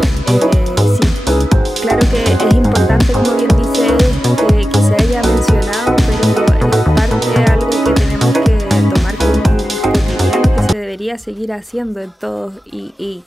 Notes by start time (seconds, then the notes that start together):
Already playing: B4 D#6 E6
0.03 C#2, kick, snare, closed hi-hat
0.17 closed hi-hat
0.27 B2, open hi-hat
0.41 C#4 D#4 E4 G#4 B4, closed hi-hat
0.52 kick, closed hi-hat
0.66 closed hi-hat
0.77 G#2, open hi-hat
1.02 E2, kick, snare, closed hi-hat
1.16 closed hi-hat
1.26 C#2 C#4 D#4 E4 G#4 B4, open hi-hat
1.40 closed hi-hat
1.51 G#1 C4 D#4 F#4 G#4 C5 F#5 C6, kick, closed hi-hat
1.65 open hi-hat
1.76 open hi-hat
1.90 G#1 C4 D#4 F#4 G#4 C5, closed hi-hat
2.01 G#1, kick, snare, closed hi-hat
2.15 snare, closed hi-hat
2.26 F#2, open hi-hat
2.39 C4 D#4 F#4 G#4 C5, closed hi-hat
2.51 kick, closed hi-hat
2.64 G#2, closed hi-hat
2.75 F#2 C4 D#4 F#4 G#4 C5, open hi-hat
2.89 C2
3.00 kick, snare, closed hi-hat
3.13 G#2 C4 D#4 F#4 G#4 C5, closed hi-hat
3.24 C#4 D#4 E4 G#4 B4 D#5 B5, open hi-hat
3.39 closed hi-hat
3.49 C#2 C#4 D#4 E4 G#4 B4, kick, closed hi-hat
3.64 closed hi-hat
3.75 open hi-hat
3.88 C#2 C#4 D#4 E4 G#4 B4, closed hi-hat
3.99 C#2, kick, snare, closed hi-hat
4.13 closed hi-hat
4.24 B2, open hi-hat
4.37 C#4 D#4 E4 G#4 B4, closed hi-hat
4.49 kick, closed hi-hat
4.63 closed hi-hat
4.74 G#2, open hi-hat
4.99 E2, kick, snare, closed hi-hat
5.12 closed hi-hat
5.23 B1 B3 D#4 F#4 A4 B4, open hi-hat
5.37 closed hi-hat
5.48 B1 B3 D#4 F#4 A4 B4, kick, closed hi-hat
5.62 open hi-hat
5.73 open hi-hat
5.86 B1 B3 D#4 F#4 A4 B4, closed hi-hat
5.98 B1, kick, snare, closed hi-hat
6.12 snare, closed hi-hat
6.22 A2, open hi-hat
6.36 B3 D#4 F#4 A4 B4, closed hi-hat
6.48 kick, closed hi-hat
6.61 B2, closed hi-hat
6.72 A2 B3 D#4 F#4 A4 B4, open hi-hat
6.86 D#2
6.97 kick, snare, closed hi-hat
7.10 A2 B3 D#4 F#4 A4 B4, closed hi-hat
7.21 B2 B3 D#4 F#4 A4 B4, open hi-hat
7.36 B2, closed hi-hat
7.46 C#2 C#4 D#4 E4 G#4 B4, kick, closed hi-hat
7.61 closed hi-hat
7.72 open hi-hat
7.85 C#2 C#4 D#4 E4 G#4 B4, closed hi-hat
7.96 C#2, kick, snare, closed hi-hat
8.10 closed hi-hat
8.21 B2, open hi-hat
8.34 C#4 D#4 E4 G#4 B4, closed hi-hat
8.46 kick, closed hi-hat
8.60 closed hi-hat
8.71 G#2, open hi-hat
8.95 E2, kick, snare, closed hi-hat
9.10 closed hi-hat
9.20 C#2 C#4 D#4 E4 G#4 B4, open hi-hat
9.34 closed hi-hat
9.45 G#1 C4 D#4 F#4 G#4 C5 F#5 C6, kick, closed hi-hat
9.59 open hi-hat
9.70 open hi-hat
9.83 G#1 C4 D#4 F#4 G#4 C5, closed hi-hat
9.94 G#1, kick, snare, closed hi-hat
10.08 snare, closed hi-hat
10.19 F#2, open hi-hat
10.33 C4 D#4 F#4 G#4 C5, closed hi-hat
10.44 kick, closed hi-hat
10.58 G#2, closed hi-hat
10.69 F#2 C4 D#4 F#4 G#4 C5, open hi-hat